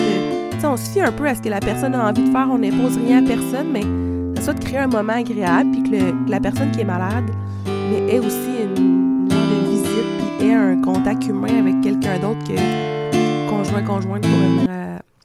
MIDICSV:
0, 0, Header, 1, 2, 480
1, 0, Start_track
1, 0, Key_signature, 0, "major"
1, 0, Tempo, 548446
1, 445, Time_signature, 3, 2, 24, 8
1, 12829, End_track
2, 0, Start_track
2, 0, Title_t, "Steel-string acoustic guitar"
2, 0, Program_c, 0, 25
2, 0, Note_on_c, 0, 50, 89
2, 0, Note_on_c, 0, 57, 96
2, 0, Note_on_c, 0, 62, 104
2, 0, Note_on_c, 0, 65, 107
2, 257, Note_off_c, 0, 50, 0
2, 257, Note_off_c, 0, 65, 0
2, 259, Note_off_c, 0, 57, 0
2, 264, Note_off_c, 0, 62, 0
2, 268, Note_on_c, 0, 65, 59
2, 285, Note_on_c, 0, 62, 54
2, 435, Note_off_c, 0, 65, 0
2, 444, Note_off_c, 0, 62, 0
2, 450, Note_on_c, 0, 45, 89
2, 921, Note_off_c, 0, 45, 0
2, 931, Note_on_c, 0, 45, 85
2, 1391, Note_off_c, 0, 45, 0
2, 1415, Note_on_c, 0, 47, 87
2, 1874, Note_off_c, 0, 47, 0
2, 1885, Note_on_c, 0, 48, 81
2, 2364, Note_on_c, 0, 52, 54
2, 2369, Note_on_c, 0, 55, 53
2, 2377, Note_on_c, 0, 60, 53
2, 2384, Note_on_c, 0, 64, 62
2, 2662, Note_off_c, 0, 52, 0
2, 2665, Note_off_c, 0, 55, 0
2, 2667, Note_off_c, 0, 64, 0
2, 2669, Note_off_c, 0, 60, 0
2, 2678, Note_on_c, 0, 64, 48
2, 2692, Note_on_c, 0, 60, 44
2, 2813, Note_off_c, 0, 48, 0
2, 2842, Note_off_c, 0, 64, 0
2, 2849, Note_off_c, 0, 60, 0
2, 2850, Note_on_c, 0, 52, 52
2, 2853, Note_on_c, 0, 55, 62
2, 2858, Note_on_c, 0, 60, 55
2, 2863, Note_on_c, 0, 64, 66
2, 3313, Note_off_c, 0, 52, 0
2, 3314, Note_off_c, 0, 55, 0
2, 3317, Note_off_c, 0, 60, 0
2, 3319, Note_off_c, 0, 64, 0
2, 3340, Note_on_c, 0, 41, 77
2, 3818, Note_on_c, 0, 45, 83
2, 4262, Note_off_c, 0, 41, 0
2, 4278, Note_off_c, 0, 45, 0
2, 4300, Note_on_c, 0, 47, 83
2, 4760, Note_off_c, 0, 47, 0
2, 4783, Note_on_c, 0, 48, 81
2, 5251, Note_on_c, 0, 47, 83
2, 5706, Note_off_c, 0, 48, 0
2, 5716, Note_off_c, 0, 47, 0
2, 5739, Note_on_c, 0, 45, 82
2, 6201, Note_off_c, 0, 45, 0
2, 6217, Note_on_c, 0, 43, 77
2, 6698, Note_on_c, 0, 50, 56
2, 6703, Note_on_c, 0, 55, 55
2, 6708, Note_on_c, 0, 59, 57
2, 6717, Note_on_c, 0, 67, 64
2, 7143, Note_off_c, 0, 43, 0
2, 7160, Note_off_c, 0, 50, 0
2, 7163, Note_off_c, 0, 55, 0
2, 7166, Note_off_c, 0, 59, 0
2, 7170, Note_off_c, 0, 67, 0
2, 7187, Note_on_c, 0, 50, 52
2, 7195, Note_on_c, 0, 55, 59
2, 7199, Note_on_c, 0, 59, 54
2, 7202, Note_on_c, 0, 67, 56
2, 7645, Note_off_c, 0, 50, 0
2, 7649, Note_off_c, 0, 55, 0
2, 7651, Note_off_c, 0, 59, 0
2, 7653, Note_off_c, 0, 67, 0
2, 7669, Note_on_c, 0, 48, 82
2, 8140, Note_on_c, 0, 52, 92
2, 8145, Note_on_c, 0, 55, 91
2, 8149, Note_on_c, 0, 62, 99
2, 8156, Note_on_c, 0, 64, 107
2, 8434, Note_off_c, 0, 52, 0
2, 8437, Note_off_c, 0, 55, 0
2, 8439, Note_off_c, 0, 62, 0
2, 8441, Note_off_c, 0, 64, 0
2, 8451, Note_on_c, 0, 64, 59
2, 8463, Note_on_c, 0, 62, 49
2, 8588, Note_off_c, 0, 48, 0
2, 8610, Note_on_c, 0, 52, 81
2, 8613, Note_off_c, 0, 64, 0
2, 8614, Note_off_c, 0, 62, 0
2, 8617, Note_on_c, 0, 55, 83
2, 8625, Note_on_c, 0, 62, 92
2, 8627, Note_on_c, 0, 64, 92
2, 8909, Note_off_c, 0, 52, 0
2, 8913, Note_off_c, 0, 55, 0
2, 8914, Note_off_c, 0, 64, 0
2, 8917, Note_off_c, 0, 62, 0
2, 8924, Note_on_c, 0, 64, 64
2, 8941, Note_on_c, 0, 62, 51
2, 9089, Note_off_c, 0, 64, 0
2, 9097, Note_off_c, 0, 62, 0
2, 9101, Note_on_c, 0, 48, 92
2, 9578, Note_on_c, 0, 47, 93
2, 10023, Note_off_c, 0, 48, 0
2, 10039, Note_off_c, 0, 47, 0
2, 10049, Note_on_c, 0, 48, 92
2, 10514, Note_off_c, 0, 48, 0
2, 10531, Note_on_c, 0, 50, 93
2, 10986, Note_off_c, 0, 50, 0
2, 10997, Note_on_c, 0, 50, 92
2, 11006, Note_on_c, 0, 57, 92
2, 11008, Note_on_c, 0, 62, 97
2, 11015, Note_on_c, 0, 65, 105
2, 11467, Note_off_c, 0, 50, 0
2, 11471, Note_off_c, 0, 57, 0
2, 11472, Note_off_c, 0, 62, 0
2, 11476, Note_off_c, 0, 65, 0
2, 11483, Note_on_c, 0, 50, 79
2, 11489, Note_on_c, 0, 57, 90
2, 11492, Note_on_c, 0, 62, 97
2, 11498, Note_on_c, 0, 65, 103
2, 11949, Note_off_c, 0, 50, 0
2, 11953, Note_off_c, 0, 57, 0
2, 11954, Note_off_c, 0, 62, 0
2, 11957, Note_off_c, 0, 65, 0
2, 11971, Note_on_c, 0, 45, 94
2, 12452, Note_on_c, 0, 52, 94
2, 12457, Note_on_c, 0, 57, 90
2, 12462, Note_on_c, 0, 60, 87
2, 12462, Note_on_c, 0, 64, 101
2, 12747, Note_off_c, 0, 52, 0
2, 12750, Note_off_c, 0, 57, 0
2, 12752, Note_off_c, 0, 60, 0
2, 12752, Note_off_c, 0, 64, 0
2, 12762, Note_on_c, 0, 64, 58
2, 12778, Note_on_c, 0, 60, 50
2, 12829, Note_off_c, 0, 45, 0
2, 12829, Note_off_c, 0, 60, 0
2, 12829, Note_off_c, 0, 64, 0
2, 12829, End_track
0, 0, End_of_file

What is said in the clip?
Tu sais, on se fie un peu à ce que la personne a envie de faire. On n'impose rien à personne, mais ça soit de créer un moment agréable, puis que, le- que la personne qui est malade, mais ait aussi une, une genre de visite, puis ait un contact humain avec quelqu'un d'autre que conjoint, conjointe, pour revenir à,